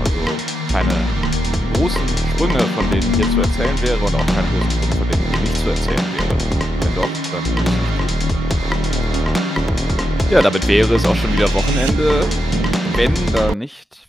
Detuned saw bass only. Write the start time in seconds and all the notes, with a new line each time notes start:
Already playing: D#1
0.69 A#1
1.33 D#1
1.75 D#1
2.80 D#1
3.65 D#1
4.49 A#1
5.13 D#1
6.19 D#1
7.45 A#1
8.08 D#1
8.51 D#1
9.56 D#1
10.62 A#1
11.25 D#1
11.89 D#1
12.94 D#1